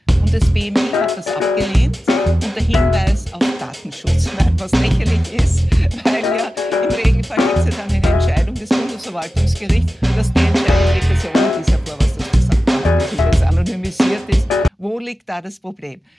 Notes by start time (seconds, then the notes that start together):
0.09 E1, kick, closed hi-hat
0.27 closed hi-hat
0.42 E1, kick, closed hi-hat
0.61 closed hi-hat
0.76 snare
0.93 F#4 G#4 E5, closed hi-hat
1.08 closed hi-hat
1.26 F#4 G#4 D5, closed hi-hat
1.40 F#4 G#4 D5, closed hi-hat
1.60 muted fingered electric bass stroke, snare, closed hi-hat
1.75 B1, kick, closed hi-hat
1.93 closed hi-hat
2.08 F#4 G#4 D5, snare
2.26 E2, closed hi-hat
2.41 snare, closed hi-hat
2.60 D#1, closed hi-hat
2.73 E1 F#4 G#4 E5, kick, closed hi-hat
2.93 closed hi-hat
3.07 kick, closed hi-hat
3.26 muted fingered electric bass stroke, closed hi-hat
3.41 snare
3.59 closed hi-hat
3.73 closed hi-hat
3.92 closed hi-hat
4.07 E1, closed hi-hat
4.25 snare, closed hi-hat
4.40 E2, kick, closed hi-hat
4.58 closed hi-hat
4.72 B1, snare
4.91 kick, closed hi-hat
5.06 E2, snare, closed hi-hat
5.24 closed hi-hat
5.39 E1, kick, closed hi-hat
5.57 closed hi-hat
5.72 E1, kick, closed hi-hat
5.91 closed hi-hat
6.05 snare
6.23 F#4 G#4 E5, closed hi-hat
6.38 closed hi-hat
6.57 F#4 G#4 D5, closed hi-hat
6.71 F#4 G#4 D5, closed hi-hat
6.90 muted fingered electric bass stroke, snare, closed hi-hat
7.04 B1, kick, closed hi-hat
7.23 closed hi-hat
7.37 F#4 G#4 D5, snare
7.56 E2, closed hi-hat
7.71 snare, closed hi-hat
7.89 D#1, closed hi-hat
8.04 E1 F#4 G#4 E5, kick, closed hi-hat
8.22 closed hi-hat
8.37 kick, closed hi-hat
8.55 muted fingered electric bass stroke, closed hi-hat
8.71 snare
8.89 closed hi-hat
9.03 closed hi-hat
9.22 closed hi-hat
9.36 E1, closed hi-hat
9.55 closed hi-hat
9.69 E2, kick, closed hi-hat
9.88 closed hi-hat
10.02 B1, snare
10.35 E2, snare
10.54 snare
10.68 E1 F#4 G#4 D5, kick, crash
10.87 closed hi-hat
11.01 E1, closed hi-hat
11.20 closed hi-hat
11.35 F#4 G#4 E5, snare
11.53 closed hi-hat
11.67 kick, closed hi-hat
11.86 closed hi-hat
12.00 kick, closed hi-hat
12.19 muted fingered electric bass stroke, snare, closed hi-hat
12.33 B1, kick, closed hi-hat
12.52 kick, closed hi-hat
12.67 snare
12.85 E2 F#4 G#4 D5, closed hi-hat
13.00 snare, open hi-hat
13.18 D#1 F#4 G#4 E5, closed hi-hat
13.33 E1, kick, closed hi-hat
13.51 closed hi-hat
13.66 closed hi-hat
13.84 muted fingered electric bass stroke, closed hi-hat
14.00 snare
14.18 closed hi-hat
14.32 kick, closed hi-hat
14.50 F#4 G#4 D5, closed hi-hat
14.65 F#4